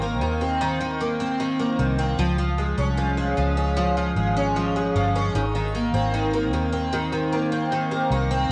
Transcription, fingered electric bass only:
0, 0, Header, 1, 2, 480
1, 0, Start_track
1, 0, Key_signature, -4, "major"
1, 0, Tempo, 789474
1, 1331, Time_signature, 4, 2, 24, 8
1, 5177, End_track
2, 0, Start_track
2, 0, Title_t, "Fingered electric bass"
2, 0, Program_c, 0, 33
2, 0, Note_on_c, 0, 32, 80
2, 127, Note_off_c, 0, 32, 0
2, 127, Note_on_c, 0, 39, 79
2, 1065, Note_off_c, 0, 39, 0
2, 1089, Note_on_c, 0, 36, 73
2, 1318, Note_off_c, 0, 36, 0
2, 1330, Note_on_c, 0, 37, 86
2, 1673, Note_off_c, 0, 37, 0
2, 1688, Note_on_c, 0, 36, 71
2, 2031, Note_off_c, 0, 36, 0
2, 2052, Note_on_c, 0, 37, 76
2, 2507, Note_off_c, 0, 37, 0
2, 2528, Note_on_c, 0, 32, 72
2, 2985, Note_off_c, 0, 32, 0
2, 3012, Note_on_c, 0, 31, 81
2, 3239, Note_off_c, 0, 31, 0
2, 3251, Note_on_c, 0, 32, 89
2, 3593, Note_off_c, 0, 32, 0
2, 3608, Note_on_c, 0, 32, 78
2, 3969, Note_off_c, 0, 32, 0
2, 3969, Note_on_c, 0, 39, 78
2, 4906, Note_off_c, 0, 39, 0
2, 4926, Note_on_c, 0, 36, 75
2, 5156, Note_off_c, 0, 36, 0
2, 5177, End_track
0, 0, End_of_file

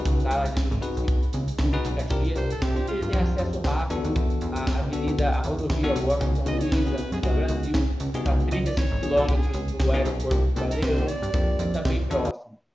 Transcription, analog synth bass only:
0, 0, Header, 1, 2, 480
1, 0, Start_track
1, 0, Tempo, 512821
1, 50, Time_signature, 4, 2, 24, 8
1, 11520, End_track
2, 0, Start_track
2, 0, Title_t, "Analog synth bass"
2, 0, Program_c, 0, 38
2, 52, Note_on_c, 0, 37, 108
2, 219, Note_off_c, 0, 37, 0
2, 290, Note_on_c, 0, 37, 101
2, 458, Note_off_c, 0, 37, 0
2, 667, Note_on_c, 0, 32, 102
2, 740, Note_off_c, 0, 32, 0
2, 905, Note_on_c, 0, 35, 91
2, 979, Note_off_c, 0, 35, 0
2, 1253, Note_on_c, 0, 37, 92
2, 1420, Note_off_c, 0, 37, 0
2, 1491, Note_on_c, 0, 37, 95
2, 1659, Note_off_c, 0, 37, 0
2, 1734, Note_on_c, 0, 35, 99
2, 1900, Note_off_c, 0, 35, 0
2, 1970, Note_on_c, 0, 36, 109
2, 2138, Note_off_c, 0, 36, 0
2, 2212, Note_on_c, 0, 36, 103
2, 2379, Note_off_c, 0, 36, 0
2, 2452, Note_on_c, 0, 48, 87
2, 2619, Note_off_c, 0, 48, 0
2, 2828, Note_on_c, 0, 43, 83
2, 2901, Note_off_c, 0, 43, 0
2, 2932, Note_on_c, 0, 41, 85
2, 3100, Note_off_c, 0, 41, 0
2, 3174, Note_on_c, 0, 41, 94
2, 3341, Note_off_c, 0, 41, 0
2, 3413, Note_on_c, 0, 48, 90
2, 3506, Note_off_c, 0, 48, 0
2, 3654, Note_on_c, 0, 40, 93
2, 3746, Note_off_c, 0, 40, 0
2, 3788, Note_on_c, 0, 39, 87
2, 3860, Note_off_c, 0, 39, 0
2, 3893, Note_on_c, 0, 40, 102
2, 4060, Note_off_c, 0, 40, 0
2, 4133, Note_on_c, 0, 40, 104
2, 4300, Note_off_c, 0, 40, 0
2, 4507, Note_on_c, 0, 37, 88
2, 4580, Note_off_c, 0, 37, 0
2, 4747, Note_on_c, 0, 38, 92
2, 4820, Note_off_c, 0, 38, 0
2, 5096, Note_on_c, 0, 40, 95
2, 5262, Note_off_c, 0, 40, 0
2, 5334, Note_on_c, 0, 40, 100
2, 5501, Note_off_c, 0, 40, 0
2, 5572, Note_on_c, 0, 36, 100
2, 5739, Note_off_c, 0, 36, 0
2, 5813, Note_on_c, 0, 37, 116
2, 5980, Note_off_c, 0, 37, 0
2, 6050, Note_on_c, 0, 37, 102
2, 6218, Note_off_c, 0, 37, 0
2, 6291, Note_on_c, 0, 49, 95
2, 6458, Note_off_c, 0, 49, 0
2, 6664, Note_on_c, 0, 42, 82
2, 6738, Note_off_c, 0, 42, 0
2, 6772, Note_on_c, 0, 37, 85
2, 6939, Note_off_c, 0, 37, 0
2, 7011, Note_on_c, 0, 37, 95
2, 7179, Note_off_c, 0, 37, 0
2, 7251, Note_on_c, 0, 49, 95
2, 7345, Note_off_c, 0, 49, 0
2, 7491, Note_on_c, 0, 37, 91
2, 7585, Note_off_c, 0, 37, 0
2, 7623, Note_on_c, 0, 36, 78
2, 7697, Note_off_c, 0, 36, 0
2, 7731, Note_on_c, 0, 37, 103
2, 7899, Note_off_c, 0, 37, 0
2, 7970, Note_on_c, 0, 37, 106
2, 8138, Note_off_c, 0, 37, 0
2, 8342, Note_on_c, 0, 32, 108
2, 8417, Note_off_c, 0, 32, 0
2, 8585, Note_on_c, 0, 35, 88
2, 8658, Note_off_c, 0, 35, 0
2, 8932, Note_on_c, 0, 37, 90
2, 9099, Note_off_c, 0, 37, 0
2, 9173, Note_on_c, 0, 37, 96
2, 9340, Note_off_c, 0, 37, 0
2, 9411, Note_on_c, 0, 35, 106
2, 9578, Note_off_c, 0, 35, 0
2, 9651, Note_on_c, 0, 36, 110
2, 9819, Note_off_c, 0, 36, 0
2, 9891, Note_on_c, 0, 36, 115
2, 10058, Note_off_c, 0, 36, 0
2, 10132, Note_on_c, 0, 48, 97
2, 10299, Note_off_c, 0, 48, 0
2, 10505, Note_on_c, 0, 43, 90
2, 10579, Note_off_c, 0, 43, 0
2, 10612, Note_on_c, 0, 41, 98
2, 10779, Note_off_c, 0, 41, 0
2, 10851, Note_on_c, 0, 41, 89
2, 11018, Note_off_c, 0, 41, 0
2, 11093, Note_on_c, 0, 48, 91
2, 11186, Note_off_c, 0, 48, 0
2, 11331, Note_on_c, 0, 40, 103
2, 11425, Note_off_c, 0, 40, 0
2, 11466, Note_on_c, 0, 39, 104
2, 11520, Note_off_c, 0, 39, 0
2, 11520, End_track
0, 0, End_of_file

